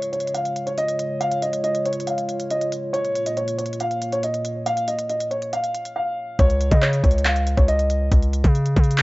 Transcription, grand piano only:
0.13 C#5
0.35 F5
0.67 C#5
0.78 D#5
1.21 F5
1.42 D#5
1.64 D#5
1.86 C#5
2.07 F5
2.51 D#5
2.93 C#5
3.26 D#5
3.37 C#5
3.58 C#5
3.80 F5
4.13 C#5
4.24 D#5
4.66 F5
4.88 D#5
5.10 D#5
5.31 C#5
5.53 F5
5.96 F5
6.39 C#5
6.71 D#5
6.82 C#5
7.03 C#5
7.25 F5
7.57 C#5
7.68 D#5

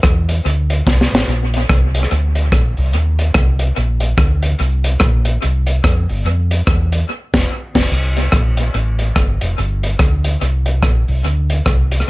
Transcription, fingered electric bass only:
0.04 E2
0.46 D2
0.87 C2
1.12 A1
1.28 A#1
1.70 C2
2.12 D2
2.52 A#1
2.78 C2
2.95 D#2
3.35 C2
3.77 A#1
4.18 D2
4.60 C2
5.01 A#1
5.44 C2
5.84 F2
6.10 G1
6.25 F2
6.67 E2
7.34 F1
7.76 F1
7.92 C2
8.33 A#1
8.74 A1
9.16 G1
9.42 F1
9.58 G1
10.00 D2
10.41 C2
10.83 A#1
11.08 C2
11.25 D2
11.67 C2

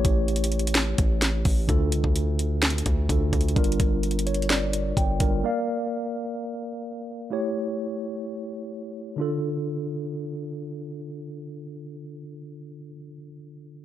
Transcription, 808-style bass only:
0.05 A1
0.99 A1
1.45 A1
1.69 D2
1.92 C#2
2.04 D2
2.86 D2
3.09 D2
3.33 D2
3.56 G1
3.80 G1
4.97 G1
5.20 G1

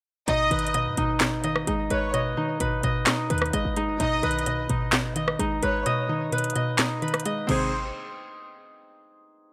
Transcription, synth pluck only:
0.29 B2
0.51 D#3
0.74 B2
0.98 B2
1.21 B2
1.44 D#3
1.68 G#3
1.90 G#3
2.14 B2
2.37 D#3
2.61 B2
2.83 B2
3.07 B2
3.30 D#3
3.53 G#3
3.77 G#3
4.00 B2
4.23 D#3
4.47 B2
4.70 B2
4.93 B2
5.16 D#3
5.39 G#3
5.63 G#3
5.86 B2
6.09 D#3
6.32 B2
6.56 B2
6.79 B2
7.02 D#3
7.26 G#3
7.49 C3 D#3 G#3 C4

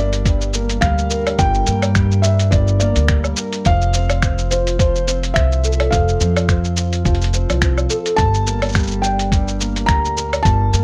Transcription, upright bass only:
Already playing: G1
0.82 D2
1.39 G1
1.68 G2
2.52 G1
2.97 D2
3.66 F1
5.36 C2
5.93 F1
6.21 F2
7.06 F1
7.50 C2
8.19 G1
9.89 D2
10.45 G1
10.74 G2

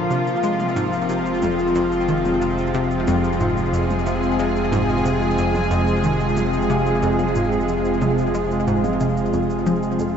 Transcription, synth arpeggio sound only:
0.10 C3
0.44 G#3
0.76 G#2
1.10 C3
1.43 F2
1.76 F2
2.09 D#3
2.42 C3
2.75 C3
3.08 F2
3.41 G#2
3.73 F2
4.06 C3
4.39 G#3
4.72 G#2
5.05 C3
5.38 F2
5.71 F2
6.04 D#3
6.37 C3
6.70 C3
7.03 F2
7.36 G#2
7.69 F2
8.02 C3
8.34 G#3
8.68 G#2
9.01 C3
9.33 F2
9.66 F3
9.99 F2

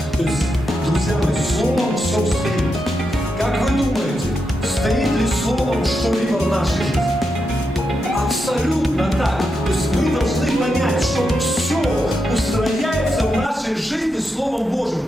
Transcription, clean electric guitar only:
0.00 muted clean electric guitar stroke
0.13 muted clean electric guitar stroke
0.27 G#3 C4 F4 G#4
0.41 G#3 C4 F4 G#4
0.54 muted clean electric guitar stroke
0.82 muted clean electric guitar stroke
0.95 F#3 B3 D4 G#4
1.09 muted clean electric guitar stroke
1.22 muted clean electric guitar stroke
1.36 F3 A#3 C#4 A#4
1.50 F3 A#3 C#4 G4
1.63 muted clean electric guitar stroke
1.77 muted clean electric guitar stroke
1.91 muted clean electric guitar stroke
2.18 muted clean electric guitar stroke
2.31 muted clean electric guitar stroke
2.45 F3 A#3 C#4 G4
2.59 F3 A#3 C#4 A#4
2.72 muted clean electric guitar stroke
2.86 muted clean electric guitar stroke
2.99 F3 A#3 C#4 G4
3.13 F#3 C#4 D#4 A#4
3.27 muted clean electric guitar stroke
3.40 muted clean electric guitar stroke
3.54 F#3 C#4 D#4 G#4
3.68 F#3 C#4 D#4 G#4
3.81 muted clean electric guitar stroke
3.95 muted clean electric guitar stroke
4.08 muted clean electric guitar stroke
4.36 muted clean electric guitar stroke
4.49 muted clean electric guitar stroke
4.63 F#3 C#4 D#4 G#4
4.77 F#3 C#4 D#4 G#4
4.90 muted clean electric guitar stroke
5.18 muted clean electric guitar stroke
5.31 F#3 A#3 C4 G#4
5.45 muted clean electric guitar stroke
5.59 muted clean electric guitar stroke
5.72 G#3 C4 F4 A#4
5.85 G#3 C4 F4 G#4
5.99 muted clean electric guitar stroke
6.13 muted clean electric guitar stroke
6.26 muted clean electric guitar stroke
6.54 muted clean electric guitar stroke
6.67 muted clean electric guitar stroke
6.80 G#3 C4 F4 G#4
6.94 G#3 C4 F4 A#4
7.08 muted clean electric guitar stroke
7.22 muted clean electric guitar stroke
7.35 G#3 C4 F4 G#4
7.49 G#3 C4 F4 A#4
7.63 muted clean electric guitar stroke
7.76 muted clean electric guitar stroke
7.90 G#3 C4 F4 G#4
8.03 G#3 C4 F4 G#4
8.17 muted clean electric guitar stroke
8.30 muted clean electric guitar stroke
8.44 muted clean electric guitar stroke
8.71 muted clean electric guitar stroke
8.85 muted clean electric guitar stroke
8.98 G#3 C4 F4 G#4
9.12 G#3 C4 F4 G#4
9.26 muted clean electric guitar stroke
9.53 muted clean electric guitar stroke
9.66 F#3 B3 D4 G#4
9.80 muted clean electric guitar stroke
9.93 muted clean electric guitar stroke
10.06 F3 A#3 C#4 A#4
10.20 F3 A#3 C#4 G4
10.34 muted clean electric guitar stroke
10.47 muted clean electric guitar stroke
10.61 muted clean electric guitar stroke
10.88 muted clean electric guitar stroke
11.02 muted clean electric guitar stroke
11.15 F3 A#3 C#4 G4
11.29 F3 A#3 C#4 A#4
11.43 muted clean electric guitar stroke
11.57 muted clean electric guitar stroke
11.70 F3 A#3 C#4 G4
11.84 F#3 C#4 D#4 A#4
11.97 muted clean electric guitar stroke
12.11 muted clean electric guitar stroke
12.25 F#3 C#4 D#4 G#4
12.38 F#3 C#4 D#4 G#4
12.52 muted clean electric guitar stroke
12.66 muted clean electric guitar stroke
12.79 muted clean electric guitar stroke
13.06 muted clean electric guitar stroke
13.20 muted clean electric guitar stroke
13.34 F#3 C#4 D#4 G#4

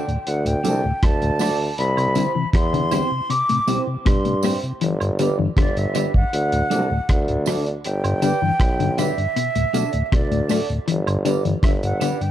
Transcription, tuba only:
0.27 D2
0.66 C2
1.03 D2
1.79 C2
2.54 E2
4.07 G2
4.82 G1
5.57 G1
6.34 D2
6.72 C2
7.10 D2
7.85 G1
8.60 B1
10.13 D2
10.89 G1
11.64 G1

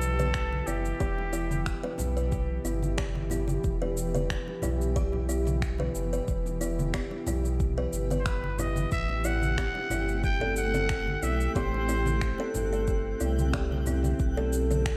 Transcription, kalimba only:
0.20 B4
0.68 E4
1.00 G4
1.33 E4
1.83 B4
2.17 B4
2.65 E4
2.98 G4
3.31 E4
3.82 B4
4.15 B4
4.63 E4
4.96 G4
5.29 E4
5.80 B4
6.13 B4
6.61 E4
6.94 G4
7.28 E4
7.78 B4
8.11 B4
8.59 E4
9.25 E4
9.58 G4
9.91 E4
10.41 A4
10.74 A4
11.23 E4
11.56 G4
11.89 E4
12.40 A4
12.73 A4
13.21 E4
13.53 G4
13.87 E4
14.37 A4
14.71 A4

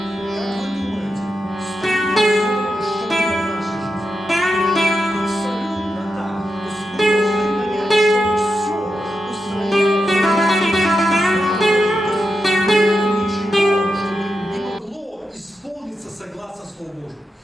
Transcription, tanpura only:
Already playing: G2 F#3 G3
0.18 G3
0.81 G2
1.43 F#3
2.04 G3
2.66 G3
3.29 G2
3.92 F#3
4.53 G3
5.14 G3
5.75 G2
6.38 F#3
7.01 G3
7.62 G3
8.24 G2
8.85 F#3
9.48 G3
10.11 G3
10.72 G2
11.34 F#3
11.97 G3
12.58 G3
13.21 G2
13.82 F#3
14.44 G3

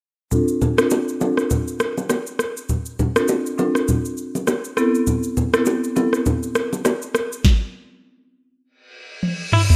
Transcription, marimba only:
0.31 C4 D4 F4 A4
0.78 C4 D4 F4 A4
1.20 C4 D4 F4 A4
3.16 C4 D4 F4 A4
3.58 C4 D4 F4 A4
4.77 B3 C4 E4 A4
5.54 B3 C4 E4 A4
5.96 B3 C4 E4 A4

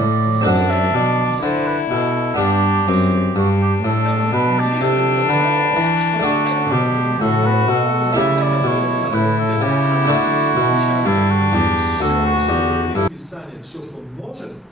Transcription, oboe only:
Already playing: D5
0.46 F#5
0.70 E5
0.95 D5
1.43 C5
1.66 B4
1.92 A4
2.40 G4
3.37 F#4
3.62 G4
3.86 A4
4.33 B4
4.59 G4
4.81 A4
5.29 B4
6.24 F#4
6.73 G4
7.21 A4
7.45 B4
7.69 A4
8.17 E5
8.42 D5
8.67 C#5
9.14 B4
9.39 A4
9.62 G4
10.10 F#4
11.07 E4
11.30 F#4
11.54 G4
12.01 A4
12.26 F#4
12.49 G4
12.96 A4

